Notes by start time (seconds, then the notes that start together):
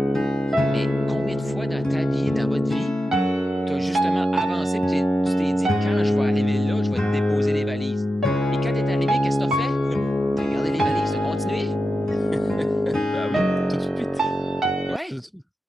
Already playing: C#2 C#3 G#3 D#4 G#4 F#5
0.15 D#4 G#4
0.53 C#3 E5
0.57 C#2 A3 C#4 E4 A4
1.42 C#2
1.84 C#2 C#4
2.27 A3
2.70 C#4 E4 A4
3.11 F#2 F#3 A4 F#5
3.95 F#2 G#5
4.37 F#2 F#4 A5
4.83 C#4
5.26 F#4 A4
5.65 G#2 G#3 F#5
5.70 C#4 F#4 G#4
6.53 G#2
6.96 G#2 G#3 C4 F#4 C5
8.23 C#2 C#3 G#3 C#4 E4 C#5
8.27 G#4
9.08 C#2 G#5
9.51 C#2 C#4 C#6
9.95 G#3
10.37 C#4 E4 G#4
10.78 G#1 G#2 G#3 C#4 D#4 G#4 G#5
11.65 G#1
12.07 G#1 C#4
12.50 G#3
12.94 C#4 D#4 G#4
13.34 F#1 F#3 A4 D#5
14.19 F#1 A5
14.62 F#1 F#4 F#5